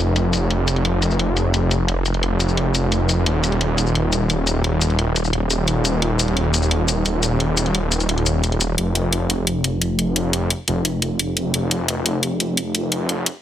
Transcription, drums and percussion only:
0.16 closed hi-hat, shaker
0.33 closed hi-hat, shaker
0.50 closed hi-hat
0.68 closed hi-hat, shaker
0.76 closed hi-hat
0.85 closed hi-hat
1.02 closed hi-hat, shaker
1.11 shaker
1.19 closed hi-hat
1.37 closed hi-hat, shaker
1.54 closed hi-hat, shaker
1.71 closed hi-hat, shaker
1.88 closed hi-hat
2.06 closed hi-hat, shaker
2.14 closed hi-hat
2.23 closed hi-hat
2.40 closed hi-hat, shaker
2.49 shaker
2.57 closed hi-hat
2.75 closed hi-hat, shaker
2.92 closed hi-hat, shaker
3.09 closed hi-hat, shaker
3.26 closed hi-hat
3.44 closed hi-hat, shaker
3.52 closed hi-hat
3.61 closed hi-hat
3.78 closed hi-hat, shaker
3.87 shaker
3.95 closed hi-hat
4.13 closed hi-hat, shaker
4.30 closed hi-hat, shaker
4.47 closed hi-hat, shaker
4.64 closed hi-hat
4.81 closed hi-hat, shaker
4.90 closed hi-hat
4.99 closed hi-hat
5.16 closed hi-hat, shaker
5.25 shaker
5.33 closed hi-hat
5.50 closed hi-hat, shaker
5.68 closed hi-hat, shaker
5.85 closed hi-hat, shaker
6.02 closed hi-hat
6.19 closed hi-hat, shaker
6.28 closed hi-hat
6.37 closed hi-hat
6.54 closed hi-hat, shaker
6.63 shaker
6.71 closed hi-hat
6.88 closed hi-hat, shaker
7.06 closed hi-hat, shaker
7.23 closed hi-hat, shaker
7.40 closed hi-hat
7.57 closed hi-hat, shaker
7.66 closed hi-hat
7.75 closed hi-hat
7.92 closed hi-hat, shaker
8.00 closed hi-hat, shaker
8.09 closed hi-hat
8.18 closed hi-hat
8.26 closed hi-hat, shaker
8.44 closed hi-hat, shaker
8.52 closed hi-hat
8.61 closed hi-hat, shaker
8.78 closed hi-hat
8.95 closed hi-hat
9.13 closed hi-hat
9.30 closed hi-hat
9.47 closed hi-hat
9.64 closed hi-hat
9.82 closed hi-hat
9.99 closed hi-hat
10.16 closed hi-hat
10.33 closed hi-hat
10.50 closed hi-hat
10.68 closed hi-hat
10.85 closed hi-hat
11.02 closed hi-hat
11.19 closed hi-hat
11.37 closed hi-hat
11.54 closed hi-hat
11.71 closed hi-hat
11.88 closed hi-hat
12.06 closed hi-hat
12.23 closed hi-hat
12.40 closed hi-hat
12.57 closed hi-hat
12.75 closed hi-hat
12.92 closed hi-hat
13.09 closed hi-hat
13.26 closed hi-hat

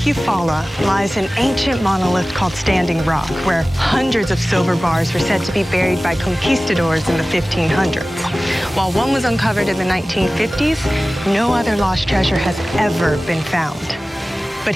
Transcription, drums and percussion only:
0.15 high conga, low conga, low timbale, short guiro
0.31 short guiro
0.47 cowbell, high conga, long guiro
0.78 high conga, short guiro
0.95 short guiro
1.10 cowbell, high conga, long guiro
1.42 high conga, short guiro
1.57 short guiro
1.72 cowbell, high conga, long guiro
2.04 high conga, short guiro
2.20 short guiro
2.36 cowbell, high conga, long guiro
2.67 high conga, low conga, low timbale, short guiro
2.83 short guiro
2.98 cowbell, high conga, long guiro
3.29 high conga, short guiro
3.45 short guiro
3.61 cowbell, high conga, long guiro
3.92 high conga, short guiro
4.08 short guiro
4.23 cowbell, high conga, long guiro
4.55 high conga, short guiro
4.71 short guiro
4.87 cowbell, high conga, long guiro
5.18 high conga, low conga, short guiro
5.33 short guiro
5.49 cowbell, high conga, long guiro
5.81 high conga, short guiro
5.97 short guiro
6.12 cowbell, high conga, long guiro
6.43 high conga, low timbale, short guiro
6.59 short guiro
6.75 cowbell, high conga, long guiro
7.07 high conga, short guiro
7.23 short guiro
7.38 cowbell, high conga, long guiro
7.54 high timbale
7.69 high conga, low conga, low timbale, short guiro
7.85 low timbale, short guiro
8.01 cowbell, high conga, long guiro
8.32 high conga, short guiro
8.49 short guiro
8.63 cowbell, high conga, long guiro
8.95 high conga, low timbale, short guiro
9.12 short guiro
9.26 cowbell, high conga, long guiro
9.42 low conga
9.58 high conga, short guiro
9.74 short guiro
9.89 cowbell, high conga, long guiro
10.21 high conga, low conga, short guiro
10.38 short guiro
10.53 cowbell, high conga, long guiro
10.85 high conga, short guiro
11.01 short guiro
11.16 cowbell, high conga, long guiro
11.47 high conga, low timbale, short guiro
11.63 short guiro
11.78 cowbell, high conga, long guiro
11.95 low conga
12.10 high conga, short guiro
12.25 high timbale, short guiro
12.36 high timbale
12.41 cowbell, high conga, long guiro
12.46 high timbale
12.58 high timbale
12.68 low timbale
12.73 high conga, low conga, short guiro
12.78 low timbale
12.89 low timbale, short guiro
13.00 low timbale
13.04 low conga, low timbale, long guiro

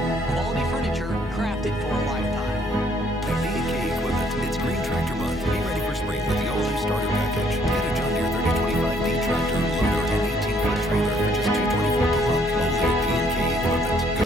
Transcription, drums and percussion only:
0.28 taiko mid
0.56 taiko mid
0.83 taiko low
1.10 taiko
5.46 taiko
6.28 taiko
7.64 taiko
8.45 taiko
9.81 taiko
10.64 taiko
12.00 taiko
12.83 taiko
14.19 taiko

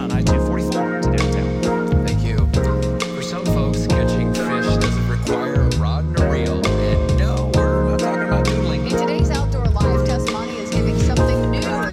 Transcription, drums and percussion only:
0.10 closed hi-hat
0.27 kick, closed hi-hat
0.72 closed hi-hat
1.18 cross-stick, closed hi-hat
1.63 closed hi-hat
1.92 kick
2.08 closed hi-hat
2.38 kick
2.54 kick, closed hi-hat
2.82 closed hi-hat
3.00 cross-stick, closed hi-hat
3.46 closed hi-hat
3.74 closed hi-hat
3.90 kick, closed hi-hat
4.35 closed hi-hat
4.81 cross-stick, closed hi-hat
5.27 closed hi-hat
5.55 kick
5.71 closed hi-hat
6.17 kick, closed hi-hat
6.46 closed hi-hat
6.64 cross-stick, closed hi-hat
6.93 kick
7.09 kick, closed hi-hat
7.37 closed hi-hat
7.54 kick, closed hi-hat
7.99 closed hi-hat
8.45 cross-stick, closed hi-hat
8.90 closed hi-hat
9.19 kick
9.35 closed hi-hat
9.65 kick
9.80 kick, closed hi-hat
10.09 closed hi-hat
10.27 cross-stick, closed hi-hat
10.72 closed hi-hat
11.00 kick, closed hi-hat
11.17 kick, closed hi-hat
11.62 closed hi-hat

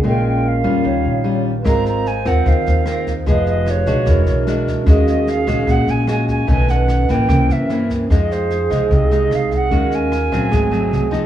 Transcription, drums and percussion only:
1.65 kick, cross-stick, snare
1.86 snare
2.06 snare
2.26 kick, cross-stick, snare
2.46 kick, snare
2.66 snare
2.86 cross-stick, snare
3.06 kick, snare
3.26 kick, snare
3.47 snare
3.66 cross-stick, snare
3.86 kick, snare
4.06 kick, cross-stick, snare
4.26 snare
4.47 snare
4.67 kick, snare
4.87 kick, cross-stick, snare
5.07 snare
5.27 snare
5.47 kick, cross-stick, snare
5.67 kick, snare
5.88 snare
6.07 cross-stick, snare
6.28 kick, snare
6.48 kick, snare
6.68 snare
6.88 cross-stick, snare
7.08 kick, snare
7.29 kick, cross-stick, snare
7.50 snare
7.70 snare
7.90 kick, snare
8.10 kick, cross-stick, snare
8.31 snare
8.50 snare
8.71 kick, cross-stick, snare
8.91 kick, snare
9.11 snare
9.31 cross-stick, snare
9.51 kick, snare
9.71 kick, snare
9.91 snare
10.12 cross-stick, snare
10.32 kick, snare
10.52 kick, cross-stick, snare
10.72 snare
10.93 snare
11.12 kick, snare

